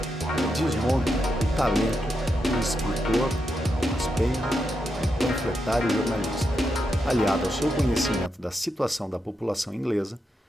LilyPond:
<<
  \new Staff \with { instrumentName = "Synth stab" } { \time 4/4 \key ees \dorian \tempo 4 = 174 r8. <ees' ges' bes'>2~ <ees' ges' bes'>8. <ees' ges' bes'>16 r16 | r8. <ees' ges' bes'>16 r2 r16 <ees' ges' bes'>16 r8 | r8. <ees' ges' bes'>2~ <ees' ges' bes'>8. <ees' ges' bes'>16 r16 | r8. <c' aes' bes'>16 r2 r16 <c' aes' bes'>16 r8 |
r8. <c' aes' bes'>2~ <c' aes' bes'>8. <c' aes' bes'>16 r16 | r8. <c' aes' bes'>16 r2 r16 <c' aes' bes'>16 r8 | }
  \new Staff \with { instrumentName = "Synth drone" } { \time 4/4 \key ees \dorian << { <ees ges'>1~ | <ees ges'>1~ | <ees ges'>1 | <c aes'>1~ |
<c aes'>1~ | <c aes'>1 | } \\ { bes1~ | bes1~ | bes1~ | bes1~ |
bes1~ | bes1 | } >> }
  \new Staff \with { instrumentName = "Wobble bass" } { \clef bass \time 4/4 \key ees \dorian r8 ees,2~ ees,8 ges,,4 | ees,,1 | ees,,4. r8 ees,4. ees,,8 | aes,,1 |
r8 aes,,2~ aes,,8 c,4 | aes,,1 | }
  \new DrumStaff \with { instrumentName = "Drums" } \drummode { \time 4/4 <hh rb>8 <hh rb tamb>8 <hh rb sn>8 <hh rb tamb>8 <hh rb tamb>16 tamb16 <hh bd rb tamb>8 <hh rb sn>8 <hh rb tamb>8 | <hh bd rb>8 <hh rb tamb>8 <hh rb sn>8 <hh rb tamb>8 <hh rb tamb>16 tamb16 <hh bd rb tamb>8 <hh rb sn>8 <hh rb tamb>8 | <hh rb>8 <hh rb tamb>8 <hh rb sn>8 <hh bd rb tamb>8 <hh rb tamb>16 tamb16 <hh bd rb tamb>8 <hh rb sn>16 bd16 <hh rb tamb>8 | <hh bd rb>8 <hh rb tamb>8 <hh rb sn>8 <hh rb tamb>8 <hh rb tamb>16 tamb16 <hh bd rb tamb>8 <hh rb sn>8 <hh rb tamb>8 |
<hh rb>8 <hh rb tamb>8 <hh rb sn>8 <hh rb tamb>8 <hh rb tamb>16 tamb16 <hh bd rb tamb>8 <hh rb sn>8 <hh rb tamb>8 | <hh bd rb>8 <hh rb tamb>8 <hh rb sn>8 <hh rb tamb>8 <hh rb tamb>16 tamb16 <hh bd rb tamb>8 <hh rb sn>8 <hh rb tamb>8 | }
>>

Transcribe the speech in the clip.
é, desmonta o talento do escritor Thomas Paine, um panfletário jornalista, aliado ao seu conhecimento da situação da população inglesa,